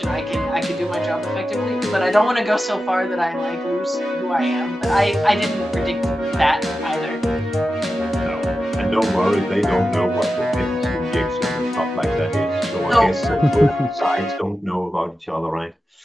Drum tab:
CC |----------------|----------------|x---------------|----------------|
HH |x-x-x-x-x-x-x-x-|----------------|x-x-x-x-x-x-x-x-|x-x-x-x-x-x-x-x-|
CB |----------------|----------------|----------------|----------------|
SD |----o-------o---|----------------|----o-------o---|----o-------o---|
T2 |----------------|----------------|-oo-------------|-oo-------------|
BD |o-o-------------|----------------|o-----o-o-o-----|o-----o-o-o-----|

CC |----------------|----------------|
HH |x-x-x-x-x-x-x-x-|x-x-x-x-x-x-----|
CB |----------------|------x---------|
SD |----o-------o---|----o-----------|
T2 |-oo-------------|-oo-------------|
BD |o-----o-o-o-----|o-----o-o-o-----|